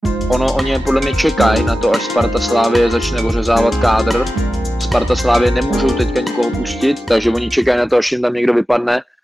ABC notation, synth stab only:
X:1
M:4/4
L:1/8
Q:"Swing 16ths" 1/4=111
K:Fdor
V:1 name="Synth stab"
[A,EFc]4- [A,EFc] [A,EFc]3 | [A,EFc]4- [A,EFc] [A,EFc]3 | [A,DFB]4- [A,DFB] [A,DFB]3 | [G,CEB]4- [G,CEB] z2 [G,CEB] |]